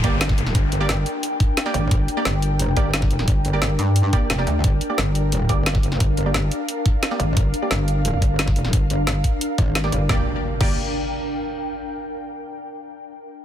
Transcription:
Already playing: D4 A#4 G5, downlifter
0.04 A#3 G4 D5, kick, closed hi-hat
0.21 snare, closed hi-hat
0.29 kick, snare
0.38 closed hi-hat
0.46 snare
0.55 G1, kick, closed hi-hat
0.72 closed hi-hat
0.80 A#3 G4 D5
0.89 snare, closed hi-hat
1.06 closed hi-hat
1.23 closed hi-hat
1.40 kick, closed hi-hat
1.57 snare, closed hi-hat
1.66 A#3 G4 D5, snare
1.74 G#1, closed hi-hat
1.91 G1, kick, closed hi-hat
2.08 closed hi-hat
2.17 A#3 G4 D5
2.25 G1, snare, closed hi-hat
2.42 closed hi-hat
2.59 closed hi-hat
2.77 G1 A#3 G4 D5, kick, closed hi-hat
2.94 snare, closed hi-hat
3.02 kick, snare
3.11 closed hi-hat
3.19 snare
3.28 G1, kick, closed hi-hat
3.45 closed hi-hat
3.53 A#3 G4 D5
3.62 snare, closed hi-hat
3.79 G2, closed hi-hat
3.96 closed hi-hat
4.13 A#3 G4 D5, kick, closed hi-hat
4.30 F1, snare, closed hi-hat
4.38 A#3 G4 D5, snare
4.47 D2, closed hi-hat
4.64 G1, kick, closed hi-hat
4.81 closed hi-hat
4.90 A#3 G4 D5
4.98 G1, snare, closed hi-hat
5.04 F5
5.15 closed hi-hat
5.32 closed hi-hat
5.49 A#3 G4 D5, kick, closed hi-hat
5.66 snare, closed hi-hat
5.75 kick, snare
5.83 closed hi-hat
5.92 snare
6.00 G1, kick, closed hi-hat
6.17 closed hi-hat
6.26 A#3 G4 D5
6.34 snare, closed hi-hat
6.51 closed hi-hat
6.69 closed hi-hat
6.86 kick, closed hi-hat
7.03 snare, closed hi-hat
7.11 A#3 G4 D5, snare
7.20 G#1, closed hi-hat
7.37 G1, kick, closed hi-hat
7.54 closed hi-hat
7.62 A#3 G4 D5
7.71 G1, snare, closed hi-hat
7.88 closed hi-hat
8.05 closed hi-hat
8.22 G1, kick, closed hi-hat
8.39 snare, closed hi-hat
8.47 kick, snare
8.56 closed hi-hat
8.65 snare
8.73 G1, kick, closed hi-hat
8.90 closed hi-hat
9.07 snare, closed hi-hat
9.24 kick, closed hi-hat
9.41 closed hi-hat
9.58 G#1, kick, closed hi-hat
9.75 snare, closed hi-hat
9.84 A#3 G4 D5, snare
9.92 G1, closed hi-hat
10.09 A#3 D4 G4 D5, kick, snare, impact
10.15 A#4
10.20 G5
10.61 G1 A#3 G4 D5, kick, crash

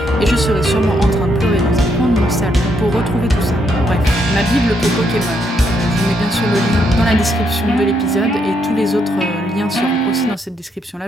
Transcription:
Already playing: D#2 D#3 A#3 D#4 G4 A#4
0.07 floor tom
0.26 D#2 A#3 A4, kick
0.64 G4, mid tom
0.83 mid tom
1.02 A#1 A#2, kick, floor tom
1.39 A#1 G3 F4, mid tom
1.59 floor tom
1.78 A#1 F4, kick, snare
2.16 A#1 D4, floor tom
2.54 A#1 G3, kick, snare
2.92 A#1 D3, high tom
3.30 A#1 G3, kick, mid tom
3.50 mid tom
3.69 F4, floor tom
3.87 floor tom
4.05 A#1 A#2 F3, kick, crash
4.09 A#3
4.44 A#1, closed hi-hat
4.82 A#1, snare, closed hi-hat
5.21 closed hi-hat
5.40 snare
5.59 A#1, kick, closed hi-hat
5.78 snare
5.96 A#2 F3 A#3, closed hi-hat
6.33 A#2 F3 A#3, high tom
6.54 snare
6.71 A1, mid tom
6.92 kick
7.08 G2 D3 G3 A#3
7.68 C4
8.24 D4
9.21 D#4
9.74 F2 C3 F3 C4
10.28 A#3

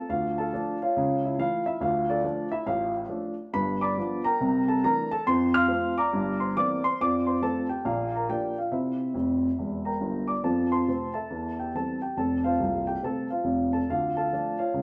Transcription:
0.09 D2 D3 F4 F5
0.38 A4 F5 A5
0.53 F3 A3 D4
0.82 F4 C#5 F5
0.96 C#2 C#3
1.25 E4 E5
1.38 E3 A3 E4 F4 F5
1.66 E4 E5
1.81 D2 D3 F4 F5
2.10 D4 A4 D5
2.24 F3 A3 D4
2.52 E4 E5
2.66 A1 A2 F4 F5
3.09 F3 A3 D4
3.53 G1 G2 B4 B5
3.81 D5 B5 D6
3.97 F3 B3 D4
4.24 A#4 G5 A#5
4.40 C2 C3
4.68 A4 A5
4.84 E3 A3 D4 A#4 A#5
5.11 A4 A5
5.26 F2 F3 C5 C6
5.54 F5 C6 F6
5.68 F3 A3 C4
5.98 D5 A#5 D6
6.13 G1 G2
6.40 C5 C6
6.56 E3 A#3 C4 D5 D6
6.84 C5 C6
7.01 F2 F3 D5 D6
7.27 C5 C6
7.42 F3 A3 C4 A4 A5
7.69 G4 G5
7.85 A#1 A#2 F4 D5 F5
8.16 A#4 A#5
8.29 F3 A#3 D4 G4 D5 G5
8.58 F4 F5
8.72 C3 E4 C5 E5
9.14 F1 F2
9.59 E1 E2
9.85 A#4 G5 A#5
10.01 G1 G2
10.28 D5 D6
10.43 F2 F3 A4 A5
10.72 C5 A5 C6
10.88 C3 A3 C4
11.14 A4 E5 A5
11.30 E2 E3
11.59 G4 G5
11.75 E3 G3 C4 A4 A5
12.02 G4 G5
12.17 F1 F2 A4 A5
12.44 F4 C5 F5
12.60 C1 C2
12.87 G4 G5
13.03 C3 A3 C4 A4 A5
13.30 F4 C5 F5
13.44 F1 F2
13.73 A4 A5
13.89 D2 D3 F4 F5
14.17 A4 F5 A5
14.33 F3 A3 D4
14.59 F4 C#5 F5
14.74 C#2 C#3

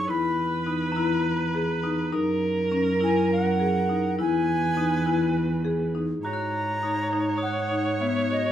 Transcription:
Already playing: C#6
0.07 E2 E4 B4 B5
0.67 D#4
0.92 A#5
0.96 E4
1.55 G#4
1.84 D#4
2.12 F#2 D#4 A#4
2.72 C#4
3.00 E4 G#5
3.32 F#5
3.60 G#4
3.89 D#4
4.18 E2 E4 B4 G#5
4.77 D#4
5.06 E4
5.65 G#4
5.95 D#4
6.23 G#2 F#4 C#5 A#5
6.33 F#6
6.83 D#4
7.13 D#4
7.38 D#6
7.42 F#5 F#6
7.71 D#4
8.00 B3 E5
8.30 F#4 D#5

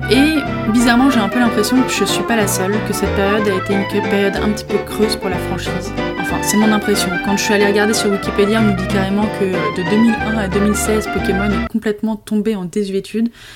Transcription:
Already playing: C2
0.01 A#3 E4 G4 F#5
0.13 C3 G3 A#3 E4 G4 G5
0.34 A#3 E4 G4 F5
0.45 G1 C3 G3 A#3 E4 G4 E5
0.66 G4
0.79 C3 G3 A#3 E4 G4 A#4
0.98 A#3 E4 G4 D5
1.10 C3 G3 A#3 E4 G4 E5
1.30 A#3 E4 G4 D#5
1.43 G1 D3 F3 B3 D4 G4 D5
1.63 B4
1.74 D3 F3 B3 D4 G4 A4
1.94 B3 D4 G4
2.08 D3 F3 B3 D4 F4 G4
2.27 B3 D4 G4 G#4
2.40 B1 B2 F#3 A3 D4 F#4 A4 B4
2.53 B4
2.62 A4
2.72 B2 F#3 A3 D4 F#4 B4
2.91 A3 D4 F#4 A4
3.04 E2 E3 C4 D4 G#4 A#4 D5
3.23 C4 D4 G#4 D5
3.36 A1 E3 G3 C4 E4 A4 C5
3.57 E5
3.69 E3 G3 C4 E4 A4 G5
3.80 B5
3.90 C4 E4 A4 A5
4.03 E3 G3 C4 E4 A4 G5
4.23 C4 E4 A4
4.35 D2 D3 A3 C4 F#4 A4
4.69 D3 A3 C4 F#4 A4
4.89 C4 F#4 A4
5.02 D3 A3 C4 F#4 A4
5.22 C4 F#4 A4
5.32 G1 D3 F3 B3 D4 G4
5.65 D3 F3 B3 D4 G4
5.85 B3 D4 G4
5.96 D3 F3 B3 D4 G4 B5
6.17 B3 D4 G4 G5
6.28 D2 D3 F3 B3 D4 G4 A5
6.48 B5
6.61 D3 F3 B3 D4 G4 G5
6.81 B3 D4 G4 F#5
6.93 D3 F3 B3 D4 G4 F5
7.12 B3 D4 G4 G5
7.25 G1 D3 F3 B3 D4 G4 A5
7.60 D3 F3 B3 D4 G4
7.78 D4 G4 G5
7.82 B3
7.90 D3 F3 B3 D4 G4 F5
8.10 D4 G4 E5
8.14 B3
8.23 C2 C3 G3 A#3 E4 G4 D5
8.43 E5
8.55 C3 G3 A#3 E4 F5
8.59 G4
8.76 A#3 E4 G4 D#5
8.89 C3 G3 A#3 E4 G4 E5
9.09 A#3 E4 G4
9.20 G1 D3 F3 B3 D4 G4
9.52 D3 F3 B3 D4 G4 C6
9.72 B3 D4 G4
9.77 A#5
9.86 D3 F3 B3 D4 G4 B5
10.07 B3 D4 G4 G#5
10.18 D2 D3 F3 B3 D4 G4 G5
10.41 B4
10.52 D3 F3 B3 D4 G4 D5
10.72 B3 D4 G4 F5
10.85 D3 F3 B3 D4 G4 E5
11.05 B3 D4 G4 F5
11.17 C2 C3 G3 A#3 E4 G4 G5
11.38 F5
11.50 C3 G3 A#3 E4 G4 E5

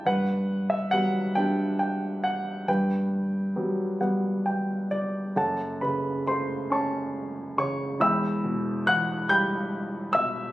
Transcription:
0.05 G2 B4 F#5
0.70 E5
0.91 F#3 G3 B3 F#5
1.35 G3 B3 D4 G5
1.79 G5
2.24 F#5
2.68 G2 B4 G5
3.56 F#3 G3 B3
4.00 G3 B3 F#5
4.46 G5
4.91 D5
5.36 F#1 F#2 A4 C#5 F#5 A5
5.81 C#3 B4 B5
6.26 A3 C5 C6
6.70 C#4 C#5 A5 C#6
7.58 C#3 C#5 C#6
8.00 E1 E2 E5 G5 B5 E6
8.44 B2
8.86 E3 F#5 F#6
9.29 G3 G5 B5 G6
10.13 B2 E5 E6

